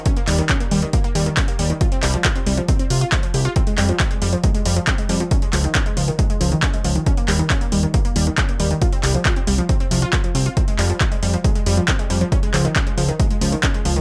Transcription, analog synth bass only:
\new Staff \with { instrumentName = "Analog synth bass" } { \clef bass \time 4/4 \key f \minor \tempo 4 = 137 r8 ees,8 r8 ees,8 r8 ees,8 r8 ees,8 | r8 c,8 r8 c,8 r8 c,8 r8 c,8 | r8 f,8 r8 f,8 r8 f,8 r8 f,8 | r8 des,8 r8 des,8 r8 des,8 r8 des,8 |
r8 ees,8 r8 ees,8 r8 ees,8 r8 ees,8 | r8 c,8 r8 c,8 r8 c,8 r8 c,8 | r8 f,8 r8 f,8 r8 f,8 r8 f,8 | r8 des,8 r8 des,8 r8 des,8 r8 des,8 | }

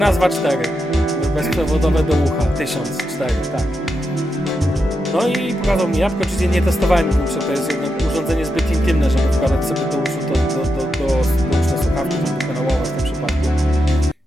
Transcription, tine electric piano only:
\new Staff \with { instrumentName = "Tine electric piano" } { \time 4/4 \key e \minor \tempo 4 = 102 <e e' g' d'' fis''>4. <e e' g' d'' fis''>2 <e e' g' d'' fis''>8 | <d d' fis' c'' e''>4. <d d' fis' c'' e''>2 <d d' fis' c'' e''>8 | <g g' a' b' e''>4. <g g' a' b' e''>2 <g g' a' b' e''>8 | <c' g' a' d'' e''>4. <c' g' a' d'' e''>2 <c' g' a' d'' e''>8 |
<e e' g' d'' fis''>4. <e e' g' d'' fis''>2 <e e' g' d'' fis''>8 | <d d' fis' c'' e''>4. <d d' fis' c'' e''>4~ <d d' fis' c'' e''>16 <d d' fis' c'' fis''>4~ <d d' fis' c'' fis''>16 | }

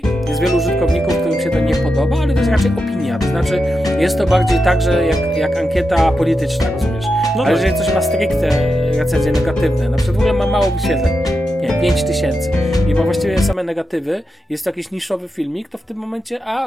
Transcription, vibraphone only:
\new Staff \with { instrumentName = "Vibraphone" } { \time 4/4 \key a \minor \tempo 4 = 142 r8 g''8 e''4 d''4 c''4 | bes'2 r2 | cis''2 fis''8 e''4. | d''8 cis''2. r8 |
r8 gis''8 e''4 dis''4 cis''4 | b'2 r2 | r8 g''4 e''8 c''4. d''8~ | d''4 c''8 b'4. r4 | }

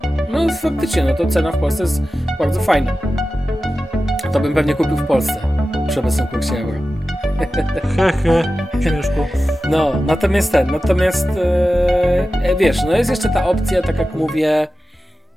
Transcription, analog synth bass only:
\new Staff \with { instrumentName = "Analog synth bass" } { \clef bass \time 4/4 \key d \major \tempo 4 = 100 d,8 d,8 d,8 d,8 d,8 d,8 d,8 e,,8 | fis,,8 fis,,8 fis,,8 fis,,8 fis,,8 fis,,8 fis,,8 cis,8 | d,8 d,8 d,8 d,8 d,8 d,8 d,8 fis,,8 | g,,8 g,,8 g,,8 g,,8 g,,8 g,,8 g,,8 cis,8 |
d,8 d,8 d,8 d,8 d,8 d,8 d,8 e,,8 | fis,,8 fis,,8 fis,,8 fis,,8 fis,,8 fis,,8 fis,,8 cis,8 | }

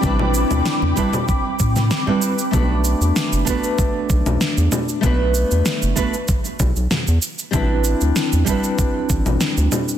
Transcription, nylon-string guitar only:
\new Staff \with { instrumentName = "Nylon-string guitar" } { \time 4/4 \key b \phrygian \tempo 4 = 96 <g c' d' e' b'>4. <g c' d' e' b'>16 r4. <g c' d' e' b'>8 r16 | <a b d' fis' b'>4. <a b d' fis' b'>2~ <a b d' fis' b'>8 | <a b d' fis' b'>4. <a b d' fis' b'>16 r2 r16 | <g c' d' e' b'>4. <g c' d' e' b'>2~ <g c' d' e' b'>8 | }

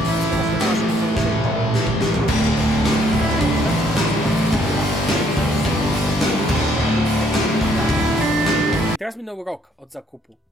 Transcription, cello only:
\new Staff \with { instrumentName = "Cello" } { \time 4/4 \key a \dorian \tempo 4 = 107 e'4 a4. r4. | a8 a8 a8 e'8 d'8 b4 a8 | g4. r2 r8 | a8 a4 e'4 d'4 e'8 | }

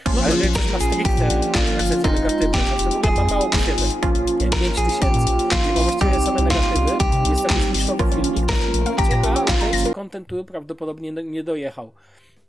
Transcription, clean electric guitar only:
\new Staff \with { instrumentName = "Clean electric guitar" } { \time 4/4 \key bes \dorian \tempo 4 = 121 r4 bes'8 aes'8 g'4 f'4 | ees'4 g'4 aes'4. r8 | r4 bes'8 aes'8 g'4 f'4 | g'4 f'4 g'4. r8 |
r4 bes'4 g'4 f'4 | }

